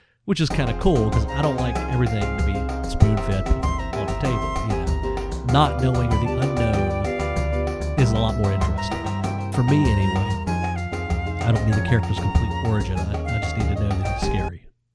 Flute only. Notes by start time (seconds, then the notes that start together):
1.13 C6
1.28 A#5
1.57 G#5
2.06 F5
3.62 C6
3.79 A#5
3.94 G#5
4.08 A#5
4.25 C6
4.71 G#5
4.87 A#5
6.11 B5
6.25 A5
6.56 G5
7.05 F5
8.61 C6
8.77 A#5
9.24 G5
9.53 A#5
10.46 G#5
10.76 F5
11.53 D#5
11.70 C#5
11.99 A#5
12.95 G#5
13.25 F5
14.01 G5
14.19 G#5